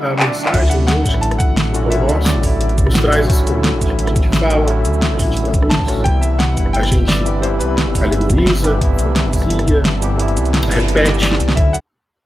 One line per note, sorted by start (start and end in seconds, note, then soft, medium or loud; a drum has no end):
0.00 0.50 D3 medium
0.00 0.51 D3 medium
0.00 0.52 F#3 medium
0.00 0.54 A3 medium
0.00 0.55 C#4 medium
0.00 0.56 E4 medium
0.00 0.50 F#4 medium
0.00 0.50 E5 medium
0.00 0.50 C#6 medium
0.00 swell medium
0.18 0.54 D5 medium
0.18 clap loud
0.45 clap medium
0.51 1.04 D2 loud
0.51 1.02 D3 medium
0.51 1.03 F#3 medium
0.51 1.03 A3 medium
0.51 6.02 E4 medium
0.51 6.02 F#4 medium
0.51 0.71 E5 loud
0.51 11.53 E5 medium
0.51 kick loud
0.51 closed hi-hat loud
0.51 crash loud
0.55 1.04 C#4 medium
0.55 1.05 E4 loud
0.70 0.75 F#5 loud
0.70 closed hi-hat medium
0.70 shaker medium
0.87 1.20 F#5 loud
0.87 snare loud
0.87 closed hi-hat medium
1.03 2.11 A1 loud
1.03 1.54 D3 medium
1.03 1.55 F#3 medium
1.03 1.55 A3 medium
1.03 kick medium
1.03 closed hi-hat medium
1.03 shaker medium
1.07 1.56 C#4 medium
1.07 1.57 E4 medium
1.14 cross-stick soft
1.21 1.26 A5 loud
1.21 closed hi-hat medium
1.31 cross-stick medium
1.31 closed hi-hat soft
1.38 1.87 F#5 loud
1.38 kick loud
1.38 closed hi-hat medium
1.38 shaker medium
1.57 snare loud
1.57 closed hi-hat loud
1.73 1.88 D3 loud
1.73 1.89 F#3 medium
1.73 1.90 A3 medium
1.73 1.90 C#4 medium
1.73 1.90 F#4 loud
1.73 closed hi-hat medium
1.73 shaker medium
1.89 2.39 D3 loud
1.89 2.41 F#3 medium
1.89 2.41 A3 medium
1.89 2.23 E5 loud
1.89 closed hi-hat medium
1.93 2.42 C#4 medium
1.93 2.43 E4 loud
2.09 2.36 D2 medium
2.09 closed hi-hat medium
2.09 shaker medium
2.25 3.08 D5 medium
2.25 snare loud
2.25 closed hi-hat medium
2.35 2.43 A1 medium
2.41 3.48 A1 loud
2.41 2.92 D3 medium
2.41 2.92 F#3 medium
2.41 2.93 A3 medium
2.41 kick medium
2.41 open hi-hat medium
2.41 shaker medium
2.45 2.94 C#3 medium
2.45 2.94 E4 medium
2.61 closed hi-hat loud
2.69 closed hi-hat soft
2.78 kick loud
2.78 closed hi-hat medium
2.78 shaker medium
2.87 cross-stick medium
2.95 snare loud
2.95 closed hi-hat loud
3.11 3.25 D3 loud
3.11 3.27 F#3 medium
3.11 3.28 A3 medium
3.11 3.28 C#4 medium
3.11 3.28 F#4 loud
3.11 cross-stick soft
3.11 closed hi-hat medium
3.11 shaker medium
3.27 3.77 D3 medium
3.27 3.79 F#3 medium
3.27 3.79 A3 medium
3.27 kick loud
3.27 closed hi-hat medium
3.31 3.80 C#4 medium
3.31 3.81 E4 loud
3.47 3.74 D2 medium
3.47 closed hi-hat medium
3.47 shaker medium
3.64 snare loud
3.64 closed hi-hat medium
3.73 3.81 A1 medium
3.78 4.86 A1 loud
3.78 4.30 D3 medium
3.78 4.30 F#3 medium
3.78 4.31 A3 medium
3.78 kick medium
3.78 closed hi-hat medium
3.78 shaker medium
3.83 4.32 C#4 medium
3.83 4.32 E4 medium
3.90 cross-stick soft
3.99 closed hi-hat loud
4.07 cross-stick medium
4.07 closed hi-hat soft
4.16 kick loud
4.16 closed hi-hat medium
4.16 shaker medium
4.33 snare loud
4.33 closed hi-hat medium
4.49 4.64 D3 medium
4.49 4.65 F#3 medium
4.49 4.65 A3 medium
4.49 4.66 C#4 medium
4.49 4.66 F#4 loud
4.49 closed hi-hat medium
4.49 shaker medium
4.65 5.15 D3 medium
4.65 5.17 F#3 medium
4.65 5.17 A3 medium
4.65 closed hi-hat medium
4.69 5.18 C#4 medium
4.69 5.19 E4 loud
4.85 5.12 D2 medium
4.85 closed hi-hat medium
4.85 shaker medium
4.94 shaker soft
5.02 snare loud
5.02 closed hi-hat medium
5.11 5.18 A1 medium
5.16 5.88 A1 loud
5.16 5.67 D3 medium
5.16 5.68 F#3 medium
5.16 5.69 A3 medium
5.16 kick medium
5.16 open hi-hat medium
5.16 shaker medium
5.21 5.70 C#4 medium
5.21 5.70 E4 medium
5.37 closed hi-hat medium
5.45 closed hi-hat soft
5.54 kick loud
5.54 closed hi-hat medium
5.54 shaker medium
5.62 cross-stick soft
5.70 6.06 A5 loud
5.70 snare loud
5.70 closed hi-hat medium
5.80 kick medium
5.87 6.04 A1 medium
5.87 6.03 D3 medium
5.87 6.03 F#3 medium
5.87 6.03 A3 medium
5.87 6.04 C#4 medium
5.87 6.04 F#4 loud
5.87 cross-stick soft
5.87 closed hi-hat medium
5.87 shaker medium
6.02 6.56 C2 loud
6.02 6.53 C3 medium
6.02 6.54 E3 medium
6.02 6.55 G3 medium
6.02 8.79 B4 medium
6.02 6.23 G5 loud
6.02 kick loud
6.02 closed hi-hat medium
6.07 6.56 B3 medium
6.07 6.56 E4 loud
6.21 6.40 E5 loud
6.21 closed hi-hat medium
6.21 shaker medium
6.39 6.75 F#5 loud
6.39 snare loud
6.39 closed hi-hat medium
6.54 7.62 G1 loud
6.54 7.05 C3 medium
6.54 7.06 E3 medium
6.54 7.07 G3 medium
6.54 kick medium
6.54 closed hi-hat medium
6.54 shaker medium
6.59 7.08 B3 medium
6.59 7.08 E4 medium
6.66 cross-stick soft
6.73 7.06 G5 loud
6.73 closed hi-hat medium
6.83 cross-stick medium
6.83 closed hi-hat soft
6.92 kick loud
6.92 closed hi-hat medium
6.92 shaker medium
7.08 7.44 D5 medium
7.08 snare loud
7.08 closed hi-hat medium
7.25 7.39 C3 medium
7.25 7.41 E3 medium
7.25 7.41 G3 medium
7.25 7.42 B3 medium
7.25 7.42 G4 loud
7.25 closed hi-hat medium
7.25 shaker medium
7.41 7.91 C3 medium
7.41 7.92 E3 medium
7.41 7.93 G3 medium
7.41 7.47 C5 medium
7.41 closed hi-hat medium
7.45 7.94 B3 medium
7.45 7.95 E4 loud
7.59 7.88 C2 medium
7.59 8.25 B4 medium
7.59 closed hi-hat medium
7.59 shaker medium
7.78 snare loud
7.78 closed hi-hat medium
7.87 7.94 G1 medium
7.92 9.00 G1 loud
7.92 8.43 C3 medium
7.92 8.44 E3 medium
7.92 8.45 G3 medium
7.92 kick medium
7.92 open hi-hat medium
7.92 shaker medium
7.96 8.45 B3 medium
7.96 8.46 E4 medium
8.12 closed hi-hat medium
8.21 closed hi-hat soft
8.30 kick loud
8.30 closed hi-hat medium
8.30 shaker medium
8.38 cross-stick soft
8.47 snare loud
8.47 closed hi-hat medium
8.63 8.77 C3 medium
8.63 8.79 E3 medium
8.63 8.79 G3 medium
8.63 8.80 B3 medium
8.63 8.80 G4 loud
8.63 cross-stick soft
8.63 closed hi-hat medium
8.63 shaker medium
8.79 9.29 C3 loud
8.79 9.30 E3 medium
8.79 9.31 G3 medium
8.79 11.54 A4 medium
8.79 kick loud
8.79 closed hi-hat medium
8.83 9.32 B3 medium
8.83 9.32 E4 loud
8.99 9.26 C2 medium
8.99 closed hi-hat medium
8.99 shaker medium
9.16 snare loud
9.16 closed hi-hat medium
9.25 9.32 G1 medium
9.30 10.38 G1 loud
9.30 9.81 C3 medium
9.30 9.82 E3 medium
9.30 9.83 G3 medium
9.30 kick medium
9.30 closed hi-hat medium
9.30 shaker medium
9.35 9.84 B3 medium
9.35 9.84 E4 medium
9.42 cross-stick soft
9.50 closed hi-hat loud
9.59 cross-stick medium
9.59 closed hi-hat soft
9.68 kick loud
9.68 closed hi-hat medium
9.68 shaker medium
9.85 snare loud
9.85 closed hi-hat loud
10.01 10.15 C3 loud
10.01 10.17 E3 medium
10.01 10.17 G3 medium
10.01 10.18 B3 medium
10.01 10.18 G4 loud
10.01 closed hi-hat medium
10.01 shaker medium
10.16 10.67 C3 medium
10.16 10.68 E3 medium
10.16 10.69 G3 medium
10.16 closed hi-hat loud
10.16 noise sweep medium
10.21 10.70 B3 medium
10.21 10.70 E4 loud
10.28 closed hi-hat soft
10.37 10.64 C2 medium
10.37 closed hi-hat medium
10.37 shaker medium
10.45 closed hi-hat soft
10.45 shaker soft
10.54 snare loud
10.54 closed hi-hat medium
10.63 10.70 G1 medium
10.70 11.40 G1 loud
10.70 11.01 C3 medium
10.70 11.03 E3 medium
10.70 11.04 G3 medium
10.70 11.04 B3 medium
10.70 11.04 E4 medium
10.70 open hi-hat medium
10.70 shaker medium
10.80 cross-stick soft
10.80 shaker soft
10.88 closed hi-hat medium
10.97 closed hi-hat soft
11.03 11.54 C3 medium
11.03 11.54 E3 medium
11.03 11.55 G3 medium
11.03 snare medium
11.03 closed hi-hat medium
11.03 shaker medium
11.07 11.56 B3 medium
11.07 11.57 G4 medium
11.14 shaker soft
11.22 11.58 D5 medium
11.22 snare medium
11.22 closed hi-hat loud
11.31 snare medium
11.40 11.56 C2 medium
11.40 closed hi-hat medium
11.40 shaker medium
11.49 snare medium
11.54 11.81 D2 loud
11.54 11.81 D3 medium
11.54 11.81 F#3 medium
11.54 11.81 A3 medium
11.54 11.81 E4 medium
11.54 11.81 F#4 medium
11.54 11.74 E5 loud
11.54 11.81 E5 medium
11.54 kick loud
11.54 closed hi-hat medium
11.59 11.81 C#4 medium
11.59 11.81 E4 loud
11.73 11.81 F#5 loud
11.73 closed hi-hat medium
11.73 shaker medium